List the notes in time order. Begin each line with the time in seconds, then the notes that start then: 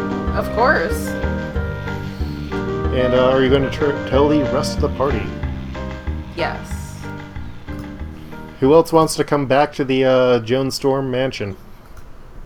Already playing: G2 D#4 G4 A#4
0.10 D#3 G4, low timbale, short guiro
0.26 C2, bombo low, cowbell, long guiro
0.42 C4 D#5
0.58 D#4 G4 C5, bombo rim, cowbell, high conga, short guiro
0.73 G3 C5, short guiro
0.89 G2 D#3 A#4, bombo low, cowbell, low conga, long guiro
1.04 G3 C5, bombo rim
1.22 D#2 D#4 G4 A#4, bombo low, bombo rim, cowbell, high conga, low conga, low timbale, short guiro
1.36 G3 C5, short guiro
1.54 G1 G3 A#4, bombo low, cowbell, long guiro
1.86 D4 G4 A#4, bombo rim, cowbell, high conga, short guiro
2.03 high conga, short guiro
2.18 D2, bombo low, cowbell, low conga, long guiro
2.51 A#1 D3 D4 G4 A#4, bombo rim, cowbell, high conga, low conga, short guiro
2.66 D#3 G4, short guiro
2.84 D#2, bombo low, cowbell, long guiro
2.98 A#3 D#5
3.15 D#4 G4 A#4, bombo rim, cowbell, high conga, short guiro
3.29 G3 C5, short guiro
3.33 high conga
3.44 D#3
3.48 A#1 A#4, bombo low, cowbell, low conga, long guiro
3.61 G3 C5
3.76 D#3 A#4
3.81 G2 D#4 G4 A#4, bombo rim, cowbell, high conga, low conga, low timbale, short guiro
3.91 G3 C5
3.96 short guiro
4.10 A#1 A#3 D5, bombo low, cowbell, low conga, long guiro
4.44 D4 F4 A#4, bombo rim, cowbell, high conga, short guiro
4.61 high conga, short guiro
4.77 F2, bombo low, cowbell, low conga, long guiro
5.08 D2 D4 F4 G4, bombo low, bombo rim, cowbell, high conga, low conga, short guiro
5.25 short guiro
5.41 C2, bombo low, bombo rim, high timbale, long guiro
5.59 high conga
5.73 D#4 G4 C5, bombo rim, high conga, high timbale, short guiro
5.89 bombo rim, high timbale, short guiro
6.05 D#2, bombo low, bombo rim, high conga, high timbale, long guiro
6.23 high conga
6.38 G#1 D#4 G4 A#4, bombo rim, high conga, high timbale, low timbale, short guiro
6.53 bombo rim, high timbale, short guiro
6.69 G1, bombo low, bombo rim, high timbale, long guiro
7.01 D4 G4 A#4, bombo rim, high conga, high timbale, short guiro
7.17 bombo rim, high timbale, short guiro
7.34 A#1, bombo low, bombo rim, high conga, high timbale, long guiro
7.67 D2 D4 G4 C5, bombo low, bombo rim, high conga, high timbale, short guiro
7.83 bombo rim, high conga, high timbale, short guiro
7.99 D#2, bombo low, bombo rim, high timbale, long guiro
8.17 high conga
8.31 D#4 G4 A#4, bombo rim, high conga, high timbale, short guiro
8.47 bombo rim, high timbale, short guiro
8.63 G2, bombo low, bombo rim, high conga, high timbale, long guiro
8.81 high conga
8.96 A#1 D#4 G4 A#4, bombo rim, high conga, high timbale, low timbale, short guiro
9.12 bombo rim, high timbale, short guiro
9.28 D#2, bombo low, bombo rim, high timbale, long guiro
9.47 high conga
9.61 D#4 G4 C5, bombo rim, high conga, high timbale, short guiro
9.78 bombo rim, short guiro
9.94 G2, bombo low, bombo rim, high conga, low timbale, long guiro
10.11 G2, low timbale
10.26 F2 D#4 G4 A#4, bombo rim, high conga, short guiro
10.43 D#2, bombo rim, high conga, low timbale, short guiro